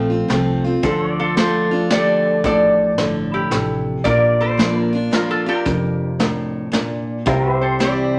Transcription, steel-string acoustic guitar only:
Already playing: F2 C4
0.10 C4 F4
0.28 F3 A3 C4 F4
0.64 C4 F4
0.83 D3
1.37 D3 A3 D4 F4
1.71 D4 F4
1.90 D3 A3 D4 F4
2.44 A2
2.98 D3
3.51 C3
4.05 A#2
4.57 F3 A#3 D4 F4
4.93 D4 F4
5.11 F3 A#3 D4 F4
5.46 D4 F4
5.66 F2
6.20 A2
6.72 A#2
7.26 C3
7.79 E3 G3 C4 E4

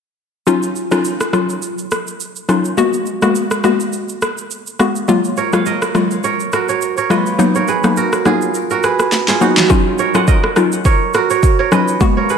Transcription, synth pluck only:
0.47 F#3 C#4 D#4 F4
0.91 F#3 C#4 D#4 F4
1.33 F#3 C#4 D#4 F4
2.49 F#3 C#4 D#4 F4
2.77 G#3 A#3 B3 F#4
3.22 G#3 A#3 B3 F#4
3.64 G#3 A#3 B3 F#4
4.79 G#3 A#3 B3 F#4
5.08 F#3 G#3 A#3 F4
5.53 F#3 G#3 A#3 F4
5.95 F#3 G#3 A#3 F4
7.10 F#3 G#3 A#3 F4
7.39 F#3 A#3 B3 D#4
7.84 F#3 A#3 B3 D#4
8.25 F#3 A#3 B3 D#4
9.41 F#3 A#3 B3 D#4
9.70 F#3 C#4 D#4 F4
10.14 F#3 C#4 D#4 F4
10.56 F#3 C#4 D#4 F4
11.72 F#3 C#4 D#4 F4
12.01 G#3 A#3 B3 F#4

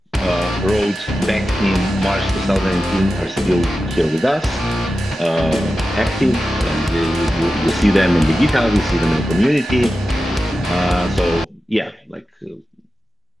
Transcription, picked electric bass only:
0.15 C1
0.28 A#1
0.55 C1
0.81 muted picked electric bass stroke
1.08 C1
1.20 C1
1.49 C1
1.76 G#1
1.87 C1
2.01 C1
2.43 C1
2.56 F1
2.97 C1
3.38 C1
3.52 C1
3.63 D#1
3.78 C1
4.44 C1
4.59 A#1
4.86 C1
5.13 muted picked electric bass stroke
5.40 C1
5.54 C1
5.80 C1
6.06 G#1
6.20 C1
6.33 C1
6.61 D#1
6.87 F1
7.28 C1
7.40 D1
7.68 C1
7.82 F1
8.22 C1
8.49 G#1
8.76 C1
8.89 A#1
9.16 C1
9.43 muted picked electric bass stroke
9.69 C1
9.83 C1
10.10 C1
10.38 G#1
10.50 C1
10.63 C1
11.03 C1
11.18 F1

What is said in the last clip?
uh, road back in March 2018 are still here with us, uh, active, and uh, you, you, see them in the GitHub, you see them in the community. Uh, so yeah, like uh,